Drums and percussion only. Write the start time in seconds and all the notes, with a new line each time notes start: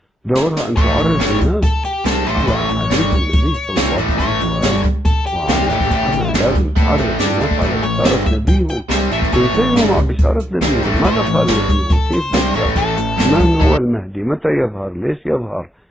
0.35 snare
0.57 snare
0.77 kick, closed hi-hat
0.99 closed hi-hat
1.20 snare, closed hi-hat
1.41 kick, closed hi-hat
1.62 kick, closed hi-hat
1.84 closed hi-hat
2.05 snare, closed hi-hat
2.26 closed hi-hat
2.37 kick
2.48 kick, closed hi-hat
2.69 closed hi-hat
2.91 snare, closed hi-hat
3.12 kick, closed hi-hat
3.33 kick, closed hi-hat
3.54 closed hi-hat
3.76 snare, closed hi-hat
3.98 closed hi-hat
4.09 kick
4.19 kick, closed hi-hat
4.41 closed hi-hat
4.62 snare, closed hi-hat
4.84 kick, closed hi-hat
5.05 kick, closed hi-hat
5.27 closed hi-hat
5.48 snare, closed hi-hat
5.70 closed hi-hat
5.80 kick
5.91 kick, closed hi-hat
6.12 closed hi-hat
6.34 snare, closed hi-hat
6.55 kick, closed hi-hat
6.77 kick, closed hi-hat
6.98 closed hi-hat
7.19 snare, closed hi-hat
7.41 closed hi-hat
7.51 kick
7.62 kick, closed hi-hat
7.83 closed hi-hat
8.04 snare, closed hi-hat
8.26 kick, closed hi-hat
8.47 kick, closed hi-hat
8.68 closed hi-hat
8.90 snare, closed hi-hat
9.11 closed hi-hat
9.22 kick
9.32 kick, closed hi-hat
9.54 closed hi-hat
9.76 snare, closed hi-hat
9.97 kick, closed hi-hat
10.19 kick, closed hi-hat
10.40 closed hi-hat
10.61 snare, closed hi-hat
10.83 closed hi-hat
10.94 kick
11.04 kick, closed hi-hat
11.26 closed hi-hat
11.47 snare, closed hi-hat
11.69 kick, closed hi-hat
11.90 kick, closed hi-hat
12.12 closed hi-hat
12.33 snare, closed hi-hat
12.54 closed hi-hat
12.65 kick
12.76 kick, closed hi-hat
12.97 closed hi-hat
13.19 snare, closed hi-hat
13.40 kick, closed hi-hat
13.61 kick, closed hi-hat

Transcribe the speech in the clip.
دورها أن تعرف الناس على أحاديث النبي صلى الله عليه وآله. وعلى يعر... لازم تعرف الناس على بشارة نبيهم. وينسلموا مع بشارة نبيهم؟ ماذا قال نبيهم؟ كيف بشر؟ من هو المهدي؟ متى يظهر؟ ليش يظهر؟